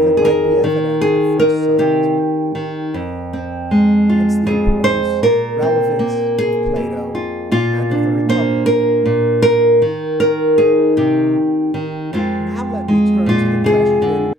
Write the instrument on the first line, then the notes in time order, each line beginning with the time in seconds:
nylon-string guitar
Already playing: F2 D#3 D#4 A#4
0.17 G#4
0.25 A#4
0.64 D#3
1.01 G#4
1.39 D#4 A#4
1.79 C3 G4
2.55 D#3
2.94 F2
3.33 C4
3.71 G#3
4.09 F4
4.46 F2 G#4
4.84 C5
5.23 A#2 A#4
5.62 C4
5.99 A#3
6.38 G#4
6.76 F2
7.15 F4
7.51 A#2 F4
7.91 D4
8.29 A#3 C5
8.66 A#4
9.05 A#2
9.42 A#4
9.82 D#3
10.20 A#4
10.58 D#4 G#4
10.97 C3 G4
11.74 D#3
12.13 F2 G#3 C4 F4
12.88 G#3
13.26 A#2 F4
13.64 C3 G#4
14.02 D3